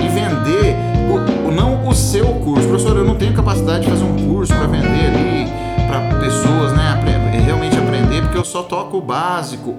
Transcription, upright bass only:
Already playing: G#1
0.49 muted upright bass stroke
0.62 A#1
1.26 D#2
1.60 A1
1.91 G#1
2.43 muted upright bass stroke
2.55 A#1
3.07 muted upright bass stroke
3.20 G#1
3.84 G1
4.50 F#1
5.13 G#1
5.78 A#1
6.42 B1
6.75 A1
7.07 G#1
7.59 muted upright bass stroke
7.72 A#1
8.23 muted upright bass stroke
8.36 G#1

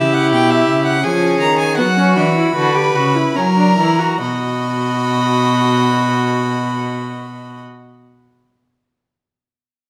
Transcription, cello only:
Already playing: C#3
0.32 B2
0.68 C#3
1.04 F3
1.41 D#3
1.79 F#3
2.17 E3
2.56 D3
2.96 C#3
3.37 F#3
3.78 E3
4.21 B2

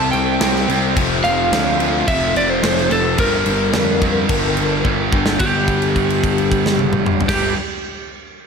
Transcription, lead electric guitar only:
Already playing: A5
0.12 G5
1.24 F5
2.08 E5
2.37 D5
2.50 C5
2.92 A4
3.20 A#4
5.41 G4
7.29 G4

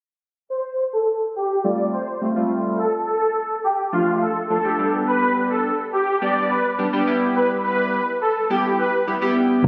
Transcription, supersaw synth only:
0.50 C5
0.93 A4
1.36 G4
1.64 D5
1.93 C5
2.79 A4
3.07 A4
3.64 G4
3.93 F4
4.21 A4
4.50 A4
5.07 B4
5.50 A4
5.93 G4
6.21 D5
6.50 B4
7.36 B4
7.64 B4
8.21 A4
8.50 G4
8.78 B4

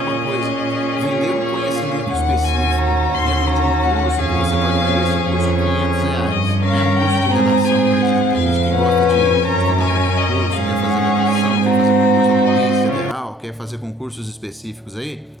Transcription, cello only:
Already playing: A#2
1.04 A#2
2.11 D#2
3.13 D#2
4.19 F2
5.24 F2
6.28 G2
7.30 G#2
8.35 F2
9.46 F#2
10.53 G#2
12.89 C#3

